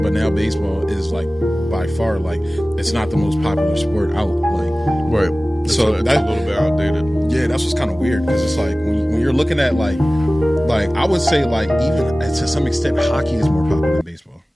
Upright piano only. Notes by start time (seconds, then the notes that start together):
Already playing: D#2 A#4 C5
0.24 G4
0.53 G#4
0.83 G4
1.11 A#3
1.41 A#2 A#4
1.70 A#4
2.00 G4
2.29 G#4
2.58 G4
2.86 A#3
3.14 D#2
3.44 A#4
3.57 D5
3.73 F4
4.01 G4
4.30 F4
4.43 G#5
4.58 A#3
4.86 D#2 G5
5.15 A#4
5.43 F4
5.72 G4
6.00 F4
6.16 F5
6.30 A#3
6.57 D#2 D#5
6.87 G#4
7.15 D#4
7.43 F4
7.72 D#4
8.01 C4
8.28 D#3 C5
8.57 G#4
8.86 D#4
9.14 F4
9.43 D#4
9.71 C4
9.99 D#2
10.28 G4
10.41 A#4
10.56 D#4
10.84 F4
11.12 D#4
11.27 F5
11.42 A#3
11.70 A#2 D#5
11.99 G4
12.27 D#4
12.55 F4
12.84 D#4
12.98 D5
13.13 A#3
13.42 D#2
13.70 G4
13.83 C5